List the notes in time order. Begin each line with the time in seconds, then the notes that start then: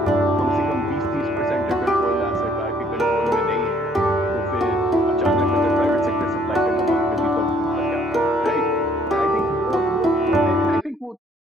Already playing: D2 A2 D3 E4 F#4 A4
0.07 D4, tabla na, tabla ge
0.38 D3, tabla te
0.71 tabla te
0.88 tabla te
1.00 D3
1.05 tabla ke
1.20 tabla te
1.37 tabla na
1.60 D2
1.69 F#4, tabla ke
1.86 G4, tabla te
2.03 tabla na
2.21 A2
2.35 tabla ke
2.68 tabla tin
2.82 D3
3.00 A#4, tabla na
3.26 A#4
3.32 A4, tabla te
3.42 D3
3.65 tabla te
3.95 G4, tabla na, tabla ge
4.04 D2
4.29 tabla ge
4.61 A2 F#4, tabla te
4.92 E4, tabla te
5.25 D3 D4, tabla na, tabla ge
5.32 D4
5.39 D4
5.48 D4
5.56 D4, tabla te
5.62 D4
5.70 D4
5.76 D4
5.84 D3 D4
5.89 D4, tabla na
5.98 D4
6.07 D4
6.21 tabla ke
6.46 D2
6.53 F#4, tabla na
6.79 F#4
6.85 E4, tabla te
7.03 A2
7.16 D4, tabla te
7.33 tabla te
7.49 tabla ke
7.64 D3, tabla te
7.80 tabla tin
8.12 A#4, tabla na
8.24 D3
8.44 A4, tabla te
8.75 tabla te
8.84 D2
9.07 G4, tabla te
9.23 tabla te
9.39 tabla ke
9.44 A2
9.54 tabla te
9.70 F#4, tabla te
10.02 D3 E4, tabla te
10.27 E4
10.33 D4, tabla na, tabla ge
10.62 D3, tabla te